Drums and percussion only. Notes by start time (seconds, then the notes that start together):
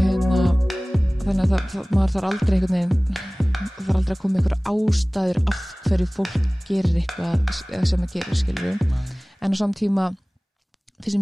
0.11 shaker
0.22 shaker
0.36 shaker
0.45 kick, shaker
0.60 shaker
0.70 finger snap, shaker
0.85 shaker
0.94 kick, shaker
1.09 shaker
1.20 shaker
1.34 shaker
1.44 kick, shaker
1.58 finger snap, shaker
1.69 shaker
1.83 shaker
1.93 kick, shaker
2.08 shaker
2.18 shaker
2.31 finger snap, shaker
2.42 kick, shaker
2.57 shaker
2.67 shaker
2.81 shaker
2.91 kick, shaker
3.06 shaker
3.16 finger snap, shaker
3.31 shaker
3.40 kick, shaker
3.55 finger snap, shaker
3.66 shaker
3.80 shaker
3.89 kick, shaker
4.04 shaker
4.15 shaker
4.29 shaker
4.39 kick, shaker
4.54 shaker
4.64 shaker
4.78 shaker
4.88 kick, shaker
5.03 shaker
5.13 shaker
5.28 shaker
5.37 kick, shaker
5.51 finger snap, shaker
5.63 shaker
5.77 shaker
5.86 kick, shaker
6.01 shaker
6.12 shaker
6.25 finger snap, shaker
6.35 kick, shaker
6.50 shaker
6.61 shaker
6.75 shaker
6.85 kick, shaker
6.99 shaker
7.09 finger snap, shaker
7.24 shaker
7.34 kick, shaker
7.48 finger snap, shaker
7.59 shaker
7.73 shaker
7.83 kick, shaker
7.98 shaker
8.08 shaker
8.22 finger snap, shaker
8.32 kick, shaker
8.47 shaker
8.57 finger snap, shaker
8.72 shaker
8.81 kick, shaker
8.96 shaker
9.07 shaker
9.21 shaker